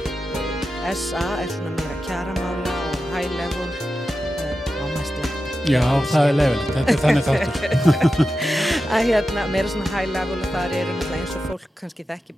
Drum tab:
CC |----------------|----------------|----------------|x---------------|
HH |x-x-x-x-x-x-x-x-|x-x-x-x-x-x-x-x-|x-x-x-x-x-x-----|--x-x-x-x-x-x-x-|
CP |----x-------x---|----x-------x---|----x-----------|----x-------x---|
SD |----o-------o---|----o-------o---|----o-------o---|----o----o--o---|
T2 |----------------|----------------|--------------o-|----------------|
FT |--o----------o--|--o----------o-o|--o------------o|--o----------o--|
BD |o---o---o---o---|o---o---o---o---|o---o---o---o---|o---o---o---o---|

CC |----------------|
HH |x-x-x-x-x-x-x-x-|
CP |----x-------x---|
SD |----o----o--o---|
T2 |----------------|
FT |--o----------o-o|
BD |o---o---o---o---|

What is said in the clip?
SA er svona meira kjaramála og high level, uh, má maður sletta. Já, alveg það er leifilegt. Þetta er þannig þáttur. Að hérna, meira svona high level og þar eru náttúrulega eins og fólk kannski þekki